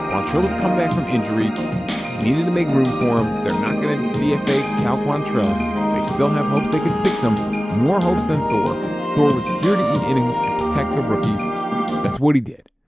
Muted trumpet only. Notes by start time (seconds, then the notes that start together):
Already playing: G4
0.29 F4
2.86 G4
3.18 G#4
3.50 A#4
3.76 D5
3.83 C5
4.47 G#4
5.12 G4
5.44 F4
5.76 D#4
6.09 G4
6.73 G#4
8.02 G#4
8.34 A#4
8.67 C5
9.64 D5
9.96 A#4
10.28 A#4
10.61 G4
10.93 G4